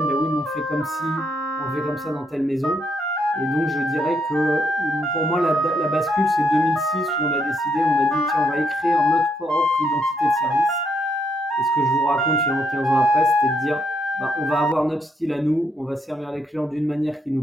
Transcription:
Already playing: D5
0.46 C5
0.82 D#4
1.18 C4
2.64 D#5
2.81 G5
3.00 F5
3.17 G#5
3.33 G5
4.00 A#5
4.34 G5
5.03 F5
5.37 D#5
6.08 G#5
6.76 D#5
7.08 F5
7.41 G5
7.58 A#5
7.75 G#5
8.11 D4
8.31 G#5
8.48 G5
8.82 G#5
9.50 C6
9.84 A#5
10.02 C6
10.18 G#5
10.36 A#5
10.50 G#5
10.69 F5
10.86 G5
11.51 A#5
12.18 F5
12.50 G5
12.83 G#5
13.49 G5
14.51 A#5

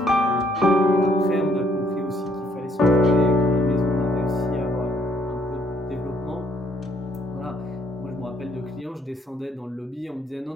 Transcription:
Already playing: A3 B3 F#4 D5 G5 A5 B5 E6
0.07 G5 D6
0.62 F#3 G3 D4 G5 D6
2.79 B1 D4 A4
2.84 B4

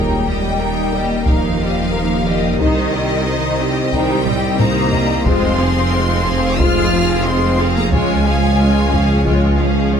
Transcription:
Already playing: D#1 D#2 G3 A#3 D#4 G4 A#4 G5
0.26 G3 A#3 G4 D#5
0.59 A#3 D#4 A#4
0.93 G3 A#3 G4 D#5
1.26 F3 G3 A#3 D#4 A#4 F5, taiko
1.60 G3 A#3 G4 D#5
1.92 A#3 D#4 A#4
2.26 G3 A#3 G4 D#5
2.59 C2 D#3 G3 D#4 C5 D#5, taiko
2.94 G3 C4 G4 D#5
3.27 D#3 D#4 C5
3.59 G3 C4 G4 D#5
3.93 D#3 G3 D#4 C5 G5, taiko
4.26 G3 C4 G4 D#5, taiko low-mid
4.59 D#3 A#3 D#4 C5 A#5, taiko low-mid
4.93 G3 C4 G4 D#5, taiko low
5.26 F1 F2 F3 G#3 C4 F4 G#4 C5 C6, taiko
5.59 F3 C4 G#4 F5
5.93 G#3 F4 C5
6.26 F3 C4 G#4 F5, taiko low
6.59 G#3 F4 C5 F6, taiko
6.93 F3 C4 G#4 F5
7.25 G#3 C4 F4 C5 C6
7.60 F3 C4 G#4 F5
7.76 A#3 A#5
7.92 C#2 G#3 F4 C#5 G#5, taiko
8.27 F3 C#4 G#4 F5
8.59 G#3 F4 C#5
8.93 F3 C#4 G#4 F5, taiko low
9.25 G#3 F4 C#5, taiko
9.59 F3 C#4 G#4 F5
9.92 G#3 F4 C#5

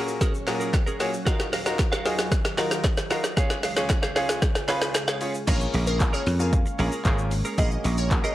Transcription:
Already playing: A#2 F#3 C#4 F#4 G#4 A#4 C#5
0.08 muted clean electric guitar stroke, shaker
0.21 C#4 G#4 A#4, kick, snare, closed hi-hat, shaker
0.34 muted clean electric guitar stroke, shaker
0.47 A#2 C#4 F#4 G#4 A#4, muted clean electric guitar stroke, snare, clap, open hi-hat, shaker
0.60 C#4 G#4 A#4, shaker
0.74 kick, snare, clap, closed hi-hat, shaker
0.86 C#4 G#4 A#4, shaker
0.99 A#2 C#4 F#4 G#4 A#4 C#5, snare, open hi-hat, shaker
1.12 muted clean electric guitar stroke, shaker
1.25 D#2 D#3 D#4 F4 F#4 A#4 F5, kick, snare, closed hi-hat, shaker
1.39 muted clean electric guitar stroke, snare, shaker
1.52 F#4 A#4 F5, snare, open hi-hat, shaker
1.65 D#4 F4 F#4 A#4 F5, snare, shaker
1.79 muted clean electric guitar stroke, kick, snare, clap, closed hi-hat, shaker
1.92 F#4 A#4 F5, snare, shaker
2.05 D#4 F4 F#4 G#4 A#4 F5, snare, open hi-hat, shaker
2.18 muted clean electric guitar stroke, snare, shaker
2.31 muted clean electric guitar stroke, kick, snare, closed hi-hat, shaker
2.45 muted clean electric guitar stroke, snare, shaker
2.58 D#4 F4 F#4 A#4 F5, snare, clap, open hi-hat, shaker
2.71 muted clean electric guitar stroke, snare, shaker
2.84 kick, snare, clap, closed hi-hat, shaker
2.97 muted clean electric guitar stroke, snare, shaker
3.10 D#4 F4 F#4 A#4 F5, snare, open hi-hat, shaker
3.24 muted clean electric guitar stroke, snare, shaker
3.37 C#2 C#3 G#3 C#4 F4 G#4 C#5 F5, kick, snare, closed hi-hat, shaker
3.50 muted clean electric guitar stroke, snare, shaker
3.63 G#4 C#5 F5, snare, open hi-hat, shaker
3.76 C#4 F4 G#4 C#5 F5, snare, shaker
3.90 kick, snare, clap, closed hi-hat, shaker
4.02 G#4 C#5 F5, snare, shaker
4.15 C#4 F4 G#4 C#5 F5, snare, open hi-hat, shaker
4.29 muted clean electric guitar stroke, snare, shaker
4.42 muted clean electric guitar stroke, kick, snare, closed hi-hat, shaker
4.55 muted clean electric guitar stroke, snare, shaker
4.68 C#4 F4 G#4 B4 C#5 F5, snare, clap, open hi-hat, shaker
4.82 muted clean electric guitar stroke, snare, shaker
4.94 muted clean electric guitar stroke, snare, clap, closed hi-hat, shaker
5.08 G#4 C#5 F5, snare, shaker
5.21 C#4 F4 G#4 C#5 F5, open hi-hat, shaker
5.34 muted clean electric guitar stroke, shaker
5.47 A#1 G#3 A#3 C#4 F4 G#4 A#4 C#5, kick, closed hi-hat, crash, shaker
5.61 muted clean electric guitar stroke, shaker
5.73 A#1 C#4 G#4 A#4, open hi-hat, shaker
5.87 C#4 G#4 A#4, shaker
6.00 A#3 C#4 F4 G#4 A#4, kick, clap, closed hi-hat, shaker
6.13 C#4 G#4 A#4 C#5, shaker
6.26 F2, open hi-hat, shaker
6.39 A#3 C#4 F4 G#4 A#4 F5, muted clean electric guitar stroke, shaker
6.53 muted clean electric guitar stroke, kick, closed hi-hat, shaker
6.66 muted clean electric guitar stroke, shaker
6.79 A#1 A#3 C#4 F4 G#4 A#4, open hi-hat, shaker
6.92 C#4 G#4 A#4, shaker
7.05 G#1 A#3 C#4 F4 G#4 A#4, kick, clap, closed hi-hat, shaker
7.18 muted clean electric guitar stroke, shaker
7.31 muted clean electric guitar stroke, open hi-hat, shaker
7.45 C#4 G#4 A#4, shaker
7.58 A#1 A#3 C#4 F#4 G#4 A#4 D#5, kick, closed hi-hat, shaker
7.71 muted clean electric guitar stroke, shaker
7.84 A#1 C#4 G#4 A#4, open hi-hat, shaker
7.97 C#4 G#4 A#4 C#5, shaker
8.11 A#3 C#4 F#4 G#4 A#4, muted clean electric guitar stroke, kick, clap, closed hi-hat, shaker
8.24 C#4 G#4 A#4 D#5, shaker

